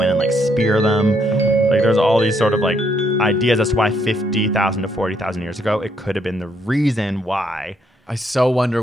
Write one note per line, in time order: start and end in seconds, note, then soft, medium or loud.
0.00 2.95 C#3 medium
0.00 2.94 G#3 medium
0.00 2.94 A3 medium
0.00 2.94 F#4 medium
0.00 0.18 C#5 loud
0.20 0.58 B4 medium
0.60 0.77 A4 medium
0.80 0.97 A4 medium
1.00 1.37 C#5 medium
1.40 1.77 C#5 loud
1.79 2.17 B4 medium
2.19 2.36 A4 medium
2.39 2.76 G#4 medium
2.79 2.95 F#4 medium
2.99 6.41 A2 medium
2.99 6.41 G#3 medium
2.99 6.41 C#4 medium
2.99 4.14 F#4 medium
2.99 6.41 F#4 medium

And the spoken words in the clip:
in and like spear them. Oh my god! Like there's all these sort of like ideas as to why fifty thousand to forty thousand years ago it could have been the reason why. I so wonder